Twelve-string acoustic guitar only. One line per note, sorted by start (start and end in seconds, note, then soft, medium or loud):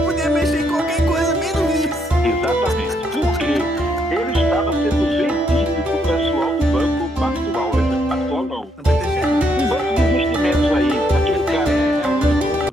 0.02 0.21 G3 soft
0.02 0.22 D4 medium
0.02 0.22 E4 medium
0.21 0.41 E3 medium
0.21 0.41 G3 medium
0.21 0.41 D4 medium
0.21 0.40 E4 medium
0.41 0.61 C3 medium
0.41 0.58 E3 medium
0.41 0.59 G3 medium
0.41 0.60 D4 medium
0.41 0.60 E4 medium
0.59 0.79 E3 medium
0.59 0.79 G3 medium
0.59 0.79 D4 medium
0.59 0.77 E4 medium
0.78 0.97 G3 soft
0.78 0.97 D4 medium
0.78 0.97 E4 medium
0.97 1.16 C3 medium
0.97 1.16 E3 medium
0.97 1.17 G3 medium
0.97 1.16 D4 medium
0.97 1.14 E4 medium
1.15 1.34 G3 soft
1.15 1.36 D4 soft
1.15 1.35 E4 medium
1.34 1.53 E3 medium
1.34 1.53 G3 medium
1.34 1.53 D4 medium
1.34 1.52 E4 medium
1.53 1.73 C3 medium
1.53 1.71 E3 medium
1.53 1.72 G3 medium
1.53 1.73 D4 medium
1.53 1.72 E4 medium
1.72 1.91 E3 medium
1.72 1.92 G3 medium
1.72 1.91 D4 medium
1.72 1.90 E4 medium
1.91 2.10 G3 soft
1.91 2.11 D4 medium
1.91 2.10 E4 medium
2.10 2.29 F3 medium
2.10 2.29 A3 medium
2.10 2.28 C4 medium
2.10 2.27 G4 medium
2.28 2.47 A3 soft
2.28 2.48 C4 medium
2.28 2.47 G4 medium
2.47 2.66 F3 medium
2.47 2.66 A3 medium
2.47 2.65 C4 medium
2.47 2.64 G4 medium
2.65 2.83 F3 medium
2.65 2.84 A3 medium
2.65 2.85 C4 medium
2.65 2.85 G4 medium
2.84 3.04 F3 medium
2.84 3.04 A3 medium
2.84 3.04 C4 medium
2.84 3.02 G4 medium
3.04 3.22 A3 soft
3.04 3.23 C4 soft
3.04 3.23 G4 medium
3.23 3.41 F3 medium
3.23 3.42 A3 medium
3.23 3.41 C4 medium
3.23 3.40 G4 medium
3.41 3.59 A3 soft
3.41 3.60 C4 soft
3.41 3.60 G4 medium
3.59 3.78 F3 medium
3.59 3.79 A3 medium
3.59 3.78 C4 medium
3.59 3.77 G4 medium
3.78 3.95 F3 medium
3.78 3.97 A3 medium
3.78 3.97 C4 medium
3.78 3.98 G4 medium
3.96 4.16 F3 medium
3.96 4.17 A3 medium
3.96 4.16 C4 medium
3.96 4.15 G4 medium
4.16 4.35 A3 soft
4.16 4.35 C4 medium
4.16 4.35 G4 soft
4.35 4.54 C3 medium
4.35 4.54 E3 medium
4.35 4.54 G3 medium
4.35 4.53 D4 medium
4.35 4.52 G4 medium
4.53 4.72 G3 soft
4.53 4.73 D4 medium
4.53 4.72 G4 medium
4.72 4.91 E3 medium
4.72 4.91 G3 medium
4.72 4.90 D4 medium
4.72 4.90 G4 medium
4.91 5.11 C3 medium
4.91 5.09 E3 medium
4.91 5.10 G3 medium
4.91 5.10 D4 medium
4.91 5.10 G4 medium
5.10 5.29 E3 medium
5.10 5.30 G3 medium
5.10 5.29 D4 medium
5.10 5.28 G4 medium
5.29 5.48 G3 soft
5.29 5.48 D4 soft
5.29 5.48 G4 medium
5.48 5.67 C3 medium
5.48 5.67 E3 medium
5.48 5.67 G3 medium
5.48 5.67 D4 medium
5.48 5.65 G4 medium
5.66 5.85 G3 soft
5.66 5.86 D4 soft
5.66 5.85 G4 medium
5.85 6.04 E3 medium
5.85 6.04 G3 medium
5.85 6.03 D4 medium
5.85 6.02 G4 medium
6.04 6.24 C3 medium
6.04 6.21 E3 medium
6.04 6.22 G3 medium
6.04 6.23 D4 medium
6.04 6.23 G4 medium
6.22 6.41 E3 medium
6.22 6.42 G3 medium
6.22 6.41 D4 medium
6.22 6.40 G4 medium
6.41 6.60 G3 soft
6.41 6.61 D4 soft
6.41 6.60 G4 medium
6.60 6.79 F3 medium
6.60 6.79 A3 medium
6.60 6.79 C4 medium
6.60 6.78 G4 medium
6.79 6.98 A3 soft
6.79 6.98 C4 medium
6.79 6.98 G4 medium
6.97 7.16 F3 medium
6.97 7.16 A3 medium
6.97 7.15 C4 medium
6.97 7.14 G4 medium
7.16 7.33 F3 medium
7.16 7.34 A3 medium
7.16 7.35 C4 medium
7.16 7.35 G4 medium
7.34 7.54 F3 medium
7.34 7.54 A3 medium
7.34 7.54 C4 medium
7.34 7.53 G4 medium
7.54 7.73 A3 soft
7.54 7.72 C4 soft
7.54 7.73 G4 soft
7.72 7.91 C3 medium
7.72 7.91 E3 medium
7.72 7.92 G3 medium
7.72 7.91 C4 medium
7.72 7.89 G4 medium
7.90 8.09 G3 soft
7.90 8.10 C4 medium
7.90 8.10 G4 medium
8.09 8.28 E3 medium
8.09 8.29 G3 medium
8.09 8.29 C4 medium
8.09 8.30 G4 medium
8.84 8.94 C3 medium
8.84 8.94 G3 medium
8.84 8.95 C4 medium
8.84 8.94 D4 medium
8.84 8.92 G4 loud
8.93 9.14 C4 soft
8.93 9.13 D4 medium
8.93 9.11 G4 medium
9.13 9.21 C4 soft
9.13 9.22 D4 medium
9.13 9.22 G4 medium
9.21 9.40 G3 medium
9.21 9.41 C4 medium
9.21 9.41 D4 medium
9.21 9.41 G4 medium
9.41 9.50 C3 medium
9.41 9.51 G3 medium
9.41 9.51 C4 medium
9.41 9.50 D4 medium
9.41 9.48 G4 medium
9.49 9.70 C4 soft
9.49 9.69 D4 medium
9.49 9.67 G4 medium
9.68 9.77 C4 soft
9.68 9.78 D4 medium
9.68 9.78 G4 medium
9.77 9.96 G3 medium
9.77 9.97 C4 medium
9.77 9.97 D4 medium
9.77 9.97 G4 medium
9.96 10.06 G2 medium
9.96 10.07 D3 medium
9.96 10.07 G3 medium
9.96 10.06 B3 medium
9.96 10.05 D4 medium
9.96 10.04 G4 medium
10.06 10.26 G3 soft
10.06 10.25 B3 soft
10.06 10.24 D4 medium
10.06 10.23 G4 medium
10.24 10.32 G3 soft
10.24 10.34 B3 medium
10.24 10.35 D4 medium
10.24 10.34 G4 medium
10.34 10.53 G3 medium
10.34 10.53 B3 medium
10.34 10.54 D4 medium
10.34 10.54 G4 medium
10.53 10.63 G2 medium
10.53 10.63 D3 medium
10.53 10.63 G3 medium
10.53 10.63 B3 medium
10.53 10.62 D4 medium
10.53 10.61 G4 medium
10.63 10.83 G3 medium
10.63 10.82 B3 medium
10.63 10.81 D4 medium
10.63 10.80 G4 medium
10.81 10.89 G3 soft
10.81 10.90 B3 medium
10.81 10.91 D4 medium
10.81 10.91 G4 medium
10.90 11.08 G3 medium
10.90 11.10 B3 medium
10.90 11.10 D4 medium
10.90 11.10 G4 medium
11.09 11.19 C3 medium
11.09 11.19 G3 medium
11.09 11.19 C4 medium
11.09 11.19 D4 medium
11.09 11.17 G4 medium
11.18 11.38 C4 soft
11.18 11.37 D4 soft
11.18 11.35 G4 medium
11.37 11.46 C4 soft
11.37 11.47 D4 medium
11.37 11.47 G4 medium
11.46 11.65 G3 medium
11.46 11.66 C4 medium
11.46 11.66 D4 medium
11.46 11.66 G4 medium
11.65 11.75 C3 medium
11.65 11.75 G3 medium
11.65 11.76 C4 medium
11.65 11.75 D4 medium
11.65 11.74 G4 loud
11.75 11.94 C4 medium
11.75 11.94 D4 medium
11.75 11.91 G4 medium
11.93 12.03 C4 medium
11.93 12.04 D4 medium
11.93 12.03 G4 medium
12.03 12.21 G3 medium
12.03 12.22 C4 medium
12.03 12.22 D4 medium
12.03 12.22 G4 medium
12.21 12.31 G2 medium
12.21 12.31 D3 medium
12.21 12.31 G3 medium
12.21 12.31 B3 medium
12.21 12.30 D4 medium
12.21 12.29 G4 medium
12.30 12.51 G3 medium
12.30 12.50 B3 medium
12.30 12.49 D4 medium
12.30 12.48 G4 medium
12.49 12.56 G3 soft
12.49 12.58 B3 soft
12.49 12.59 D4 medium
12.49 12.59 G4 medium
12.58 12.69 G3 medium
12.58 12.69 B3 medium
12.58 12.69 D4 medium
12.58 12.69 G4 medium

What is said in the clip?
podia mexer em qualquer coisa, menos nisso. Exatamente. Porque ele estava sendo vendido para o pessoal do Banco Pactual, lembra? Pactual não. No BTG é Um banco de investimentos aí, naquele BTG cara. é o nome novo,